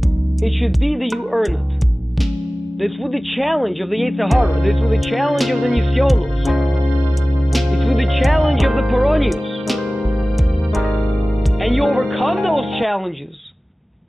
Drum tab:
HH |xxxxxx|------|x-xx-x|x-xx-x|
SD |---r--|o-----|---o--|---o--|
BD |o-o--o|o-----|o----o|-----o|

HH |x-xx-x|x-x---|
SD |---o--|------|
BD |o----o|--o---|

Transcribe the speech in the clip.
it should be that you earn it. That's with the challenge of the Yetzer Hara. That's with the challenge of the Nisyonos. It's with the challenge of the Peronius. And you overcome those challenges.